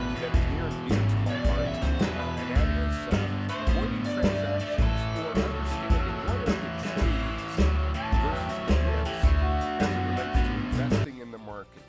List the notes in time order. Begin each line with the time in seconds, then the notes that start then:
Already playing: A1 E2 B2
0.01 B4
0.15 E2 B2, closed hi-hat
0.34 E1 E2 B2, kick, closed hi-hat
0.71 closed hi-hat
0.89 G#1 E2 C#3, snare, closed hi-hat
1.26 E2 B2, closed hi-hat
1.30 D5
1.44 B1 E2 C#3, kick, snare, closed hi-hat
1.66 E5
1.82 C#2 C5, snare, closed hi-hat
1.99 E2 B2 B4, snare, closed hi-hat
2.19 B4
2.37 E2 B2, closed hi-hat
2.55 D2 D3 A3, kick, snare, closed hi-hat
2.92 closed hi-hat
3.11 G2 D3 B3, snare, closed hi-hat
3.48 D3 A3 C5, closed hi-hat
3.67 A2 D3 B3, kick, closed hi-hat
4.04 D5, closed hi-hat
4.22 G2 D3 A3, snare, closed hi-hat
4.59 D3 A3, closed hi-hat
4.78 A1 A2 E3, kick, closed hi-hat
4.83 A4
5.16 closed hi-hat
5.34 C#2 A2 F#3, snare, closed hi-hat
5.70 A2 E3, closed hi-hat
5.90 E2 A2 F#3, kick, closed hi-hat
6.27 F#2, closed hi-hat
6.46 E2 A2 E3, snare, closed hi-hat
6.83 A2 E3, snare
6.96 snare
7.01 A1 A2 E3, kick, crash
7.38 closed hi-hat
7.57 D2 A2 F#3, snare, closed hi-hat
7.94 A2 E3 A5, closed hi-hat
8.12 E2 A2 F#3, kick, closed hi-hat
8.32 B4 E5 G5
8.49 E5, closed hi-hat
8.68 D2 A2 E3 C5, snare, closed hi-hat
8.89 A4
9.05 A2 E3 G4, closed hi-hat
9.23 D2 D3 A3 E4, kick, closed hi-hat
9.44 F#4
9.61 closed hi-hat
9.79 F#2 D3 B3, snare, closed hi-hat
10.16 D3 A3, closed hi-hat
10.35 A2 D3 B3, kick, closed hi-hat
10.72 B2, snare, closed hi-hat
10.90 G#1 D3 A3, snare, closed hi-hat